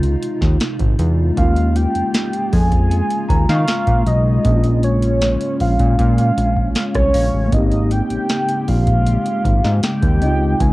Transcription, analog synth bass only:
0.00 0.16 C#2 loud
0.42 0.58 D#2 medium
0.80 0.96 G#1 loud
0.99 1.32 E2 loud
1.37 1.87 D#2 loud
1.95 2.03 F2 soft
2.53 3.02 F2 loud
3.29 3.46 D#2 medium
3.49 3.65 D#3 loud
3.87 4.04 A#2 medium
4.06 4.39 B1 loud
4.45 5.37 A#1 loud
5.61 5.77 A#1 medium
5.80 5.96 A#2 loud
5.99 6.32 A#2 loud
6.38 6.70 A#1 medium
6.95 7.11 C2 loud
7.15 7.31 A#1 loud
7.34 7.50 A1 medium
7.53 8.02 G#1 loud
8.11 8.18 A#1 medium
8.68 9.18 A#1 medium
9.45 9.61 G#1 medium
9.64 9.81 G#2 loud
10.03 10.23 D#2 medium
10.22 10.55 C#2 medium
10.60 10.72 C#2 loud

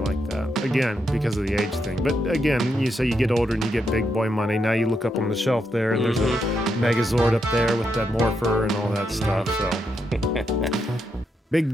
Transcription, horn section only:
6.31 6.40 A3 medium
6.31 6.40 A4 medium
6.56 6.65 G3 medium
6.56 6.65 G4 medium
6.82 6.91 A3 medium
6.82 6.91 A4 medium
6.93 7.04 A3 medium
6.93 7.04 A4 medium
7.18 7.30 G3 medium
7.18 7.30 G4 loud
7.44 7.64 A3 loud
7.44 7.64 A4 loud
7.84 8.04 A3 medium
7.84 8.04 A4 loud
8.20 8.31 G3 loud
8.20 8.31 G4 loud
8.46 8.57 G3 medium
8.46 8.57 G4 medium
8.96 9.08 A3 medium
8.96 9.08 A4 medium
9.22 9.33 G3 medium
9.22 9.33 G4 medium
9.47 9.67 A3 loud
9.47 9.67 A4 loud

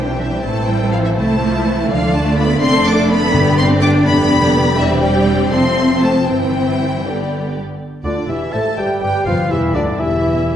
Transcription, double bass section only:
0.00 0.43 B1 medium
0.43 1.16 A1 medium
1.17 1.90 C2 medium
1.89 2.60 D2 medium
2.61 3.32 F1 medium
3.33 4.06 G1 medium
4.05 4.78 F1 medium
4.78 5.52 E1 medium
5.51 6.26 F1 medium
6.28 7.03 G1 medium
7.04 7.58 G1 medium
8.04 8.12 D2 soft
8.28 8.36 E1 soft
8.53 8.61 A1 medium
8.78 8.86 G1 soft
9.02 9.10 G1 medium
9.26 9.34 F1 medium
9.50 9.74 E1 medium
9.75 9.99 D2 medium
9.99 10.56 E1 medium

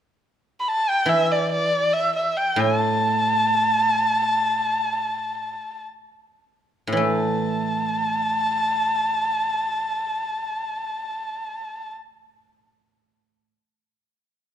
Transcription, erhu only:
0.60 0.70 B5 medium
0.68 0.91 A5 medium
0.89 1.10 G5 medium
1.09 1.33 E5 medium
1.31 1.51 D5 medium
1.52 1.95 D5 medium
1.93 2.14 E5 medium
2.16 2.38 E5 medium
2.37 2.61 G5 medium
2.60 2.79 G#5 medium
2.79 5.84 A5 medium
7.01 11.91 A5 medium

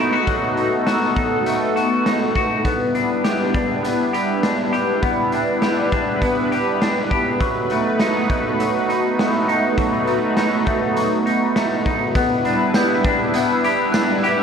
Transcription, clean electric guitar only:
0.00 0.26 F#3 medium
0.00 1.45 A3 medium
0.00 0.56 D#4 medium
0.00 0.13 E4 medium
0.13 0.85 F#4 medium
0.27 2.65 F#3 medium
0.57 1.15 D#4 soft
0.86 1.75 F#4 medium
1.16 2.05 D#4 medium
1.47 2.65 A3 medium
1.76 2.34 F#4 medium
2.06 2.71 D#4 medium
2.36 2.71 F#4 medium
2.65 3.83 B3 medium
2.95 3.53 D4 soft
3.24 4.12 G4 medium
3.54 4.42 D4 soft
3.83 5.02 B3 medium
4.13 4.71 G4 medium
4.43 5.31 D4 soft
4.73 5.61 G4 medium
5.02 6.22 B3 medium
5.32 5.91 D4 medium
5.62 6.51 G4 medium
5.92 6.80 D4 medium
6.22 7.71 B3 medium
6.52 7.10 G4 medium
6.82 7.47 D4 medium
7.11 7.46 G4 medium
7.40 8.58 F#3 medium
7.71 8.28 A3 soft
8.00 8.87 D#4 medium
8.30 9.17 A3 medium
8.59 9.76 F#3 medium
8.89 9.47 D#4 medium
9.18 10.06 A3 medium
9.48 10.35 D#4 medium
9.78 10.95 F#3 medium
10.07 10.65 A3 medium
10.37 11.25 D#4 medium
10.66 11.54 A3 medium
10.96 12.21 F#3 medium
11.26 11.85 D#4 medium
11.56 12.15 A3 medium
11.86 12.22 D#4 medium
12.16 12.75 B3 medium
12.45 13.03 D4 medium
12.75 13.34 B3 medium
13.05 13.93 D4 medium
13.34 14.42 B3 medium
13.64 14.22 G4 medium
13.94 14.42 D4 medium
14.23 14.42 G4 medium

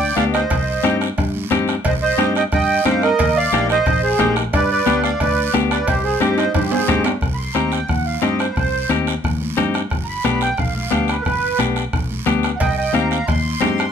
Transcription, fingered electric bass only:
0.00 0.11 D2 medium
0.17 0.44 D2 medium
0.51 0.78 C2 loud
0.84 1.11 G2 medium
1.18 1.45 G2 loud
1.51 1.78 G2 medium
1.85 2.12 C2 loud
2.18 2.45 G2 loud
2.52 2.79 G2 loud
2.85 3.12 G2 medium
3.20 3.47 D#2 medium
3.52 3.80 A#1 medium
3.86 4.13 A#1 loud
4.20 4.47 A#1 medium
4.54 4.80 G2 loud
4.87 5.14 D2 loud
5.21 5.48 D2 loud
5.55 5.81 D2 medium
5.88 6.15 C2 loud
6.21 6.48 G2 loud
6.55 6.82 G2 loud
6.89 7.16 G2 medium
7.22 7.49 C2 medium
7.55 7.82 D#2 medium
7.89 8.16 D#2 medium
8.22 8.50 G2 medium
8.57 8.84 C2 loud
8.89 9.17 D#2 medium
9.24 9.51 D#2 loud
9.57 9.85 G2 medium
9.91 10.18 G1 loud
10.24 10.52 B1 medium
10.59 10.86 B1 medium
10.92 11.19 D2 medium
11.26 11.53 G1 medium
11.59 11.86 B1 medium
11.93 12.20 B1 medium
12.27 12.54 D2 medium
12.61 12.88 C2 medium
12.94 13.21 D#2 medium
13.28 13.55 D#2 loud
13.62 13.89 G2 medium

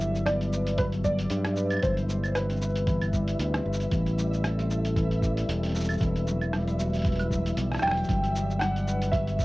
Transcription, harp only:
0.00 0.77 F#3 medium
0.00 1.03 G3 medium
0.00 0.46 A3 medium
0.00 0.26 B3 medium
0.00 0.41 D4 medium
0.00 2.24 E4 medium
0.26 1.30 B3 medium
0.41 1.45 D4 medium
0.52 1.57 B4 medium
0.78 1.88 F#3 medium
1.04 1.88 G3 medium
1.30 2.35 B3 medium
1.45 4.25 D4 medium
1.57 2.55 B4 medium
1.83 2.86 E3 medium
2.09 3.12 G3 medium
2.35 2.55 B3 medium
2.49 2.67 C4 medium
2.61 3.60 B4 medium
2.87 3.90 E3 medium
3.13 3.97 G3 medium
3.39 3.60 B3 medium
3.54 3.71 C4 medium
3.65 4.64 B4 medium
3.92 4.94 E3 medium
4.18 5.21 G3 medium
4.43 5.48 A3 medium
4.58 5.63 C4 medium
4.70 5.74 A4 medium
4.96 6.00 E3 medium
5.22 6.05 G3 medium
5.48 8.81 A3 medium
5.63 6.73 C4 medium
5.75 7.94 A4 medium
6.01 7.04 E3 medium
6.27 7.30 F#3 medium
6.53 7.55 G3 medium
6.67 7.71 B3 medium
6.78 7.63 F#4 medium
7.05 8.14 E3 medium
7.31 8.07 F#3 medium
7.57 8.14 G3 medium
7.71 9.45 B3 medium
7.82 8.41 F#4 medium
8.08 9.12 F#3 medium
8.35 8.59 G3 medium
8.60 9.38 G3 loud
8.75 9.45 D4 medium
8.87 9.45 B4 medium
9.13 9.45 F#3 medium
9.39 9.45 G3 medium

